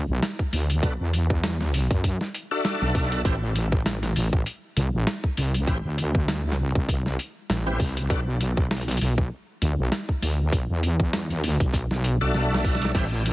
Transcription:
0.09 0.20 B1 loud
0.23 snare loud
0.23 closed hi-hat medium
0.39 kick medium
0.53 0.81 D2 medium
0.53 open hi-hat medium
0.70 closed hi-hat medium
0.83 0.97 B1 medium
0.83 0.93 D4 medium
0.83 0.93 F#4 medium
0.83 0.93 A4 medium
0.83 0.93 B4 medium
0.83 kick loud
0.83 closed hi-hat medium
1.00 1.88 E2 loud
1.13 closed hi-hat medium
1.30 kick loud
1.44 snare loud
1.44 closed hi-hat medium
1.61 snare soft
1.74 open hi-hat medium
1.91 2.18 F#2 loud
1.91 kick loud
1.91 closed hi-hat soft
2.04 kick medium
2.04 closed hi-hat medium
2.21 snare soft
2.35 closed hi-hat medium
2.51 3.22 D4 medium
2.51 3.22 F#4 medium
2.51 3.22 A4 medium
2.51 3.22 E5 loud
2.65 snare loud
2.65 closed hi-hat medium
2.82 2.93 B1 loud
2.82 snare soft
2.95 3.23 B1 loud
2.95 kick loud
2.95 open hi-hat medium
3.12 closed hi-hat medium
3.25 4.14 A1 medium
3.25 3.36 C4 medium
3.25 3.36 E4 medium
3.25 3.36 G4 medium
3.25 3.36 B4 medium
3.25 kick loud
3.25 closed hi-hat medium
3.56 closed hi-hat medium
3.72 kick loud
3.86 snare loud
3.86 closed hi-hat medium
4.03 snare soft
4.03 closed hi-hat soft
4.16 4.44 A1 loud
4.16 open hi-hat medium
4.33 kick loud
4.46 closed hi-hat medium
4.77 4.91 C2 loud
4.77 closed hi-hat medium
4.94 5.05 A1 loud
5.07 snare loud
5.07 closed hi-hat medium
5.24 kick medium
5.37 5.66 C2 medium
5.37 open hi-hat medium
5.54 closed hi-hat medium
5.67 5.82 A1 loud
5.67 5.78 C4 medium
5.67 5.78 E4 medium
5.67 5.78 G4 medium
5.67 5.78 B4 medium
5.67 kick loud
5.67 closed hi-hat medium
5.85 6.47 D2 loud
5.98 closed hi-hat medium
6.15 kick loud
6.28 snare loud
6.28 closed hi-hat medium
6.47 6.73 C#2 loud
6.52 snare soft
6.75 7.17 C2 loud
6.75 kick loud
6.89 kick medium
6.89 closed hi-hat medium
7.06 snare soft
7.19 closed hi-hat medium
7.50 7.78 A1 loud
7.50 snare loud
7.50 closed hi-hat medium
7.66 7.80 C4 medium
7.66 7.80 E4 medium
7.66 7.80 G4 medium
7.66 7.80 B4 loud
7.66 snare soft
7.80 8.08 C2 loud
7.80 kick loud
7.80 open hi-hat medium
7.97 closed hi-hat medium
8.10 8.99 B1 loud
8.10 8.20 D4 medium
8.10 8.21 F#4 medium
8.10 8.21 A4 medium
8.10 8.21 B4 loud
8.10 kick loud
8.10 closed hi-hat medium
8.41 closed hi-hat medium
8.57 kick loud
8.71 snare loud
8.71 closed hi-hat soft
8.77 closed hi-hat soft
8.81 closed hi-hat soft
8.88 snare soft
8.88 closed hi-hat medium
8.91 closed hi-hat medium
8.97 closed hi-hat medium
9.01 9.29 B1 loud
9.01 open hi-hat medium
9.18 kick loud
9.62 9.76 D2 loud
9.62 closed hi-hat medium
9.78 9.90 B1 loud
9.92 snare loud
9.92 closed hi-hat medium
10.09 kick medium
10.22 10.50 D2 loud
10.22 open hi-hat medium
10.52 10.67 B1 medium
10.52 kick loud
10.52 closed hi-hat medium
10.70 11.32 E2 loud
10.83 closed hi-hat medium
11.00 kick loud
11.13 snare loud
11.13 closed hi-hat medium
11.30 11.58 D#2 loud
11.30 closed hi-hat soft
11.44 open hi-hat medium
11.60 11.88 B1 loud
11.60 kick loud
11.60 closed hi-hat soft
11.74 kick medium
11.74 closed hi-hat medium
11.91 12.18 B1 loud
11.91 snare soft
12.04 closed hi-hat medium
12.21 12.32 B1 loud
12.21 12.92 D4 medium
12.21 12.92 F#4 medium
12.21 12.92 A4 medium
12.21 12.92 E5 loud
12.34 12.93 B1 loud
12.34 snare medium
12.55 snare medium
12.64 kick loud
12.64 open hi-hat medium
12.75 snare soft
12.82 snare medium
12.82 closed hi-hat medium
12.95 13.32 A1 medium
12.95 13.05 C4 medium
12.95 13.05 E4 medium
12.95 13.05 G4 medium
12.95 13.05 B4 loud
12.95 kick loud
12.95 snare medium
12.95 closed hi-hat medium
12.95 crash medium
13.26 closed hi-hat medium

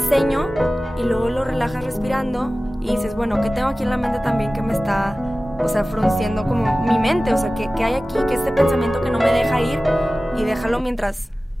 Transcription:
0.00 0.56 E2 medium
0.00 0.13 B2 soft
0.00 0.55 C#3 soft
0.00 0.15 E3 soft
0.00 0.57 B3 soft
0.00 0.62 E4 medium
0.00 0.62 G#4 medium
0.00 0.60 B4 medium
0.14 0.59 E3 medium
0.14 0.58 A4 medium
0.14 0.60 C#5 medium
0.56 3.30 E2 medium
0.56 1.90 B4 medium
0.56 1.88 D#5 medium
1.03 2.83 B2 soft
1.48 3.30 D#3 soft
1.93 2.84 G#3 soft
2.39 3.31 B3 soft
2.86 3.32 G#3 soft
2.86 3.32 B4 soft
2.86 3.36 D#5 medium
3.33 5.97 C#2 soft
3.33 4.01 C#5 soft
3.33 4.04 E5 medium
3.80 5.55 G#2 soft
4.04 4.25 E5 medium
4.04 4.24 G#5 medium
4.25 5.98 C#3 soft
4.25 4.68 E5 medium
4.25 4.68 G#5 medium
4.70 5.59 E3 soft
4.70 5.13 C#5 soft
4.70 5.12 E5 medium
5.17 6.00 B3 soft
5.59 6.01 E3 soft
5.59 5.99 B4 medium
5.59 5.99 D#5 medium
6.03 8.55 F#2 medium
6.03 6.63 C#5 medium
6.03 6.65 F#5 medium
6.45 8.13 C#3 soft
6.65 6.86 F#5 medium
6.65 6.85 A5 medium
6.87 8.55 A3 medium
6.87 7.29 F#5 medium
6.87 7.32 A5 medium
7.30 8.16 C#4 medium
7.30 7.72 C#5 medium
7.30 7.71 F#5 medium
7.74 8.57 E4 medium
8.15 8.58 C#4 medium
8.15 8.57 F#4 medium
8.15 8.55 A4 medium
8.57 10.81 E2 medium
8.57 9.19 G#4 medium
8.57 9.22 C#5 loud
9.01 10.72 B2 soft
9.20 9.84 C#5 medium
9.20 9.89 E5 loud
9.44 10.81 D#3 medium
9.85 10.75 E3 soft
9.85 10.81 B4 medium
9.85 10.81 D#5 loud
10.32 10.81 B3 soft
10.76 10.81 E3 medium

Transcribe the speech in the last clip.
ceño y luego lo relajas respirando y dices, bueno, ¿qué tengo aquí en la mente también que me está, o sea, frunciendo como mi mente? O sea, ¿qué, hay aquí? Que este pensamiento que no me deja ir y déjalo mientras,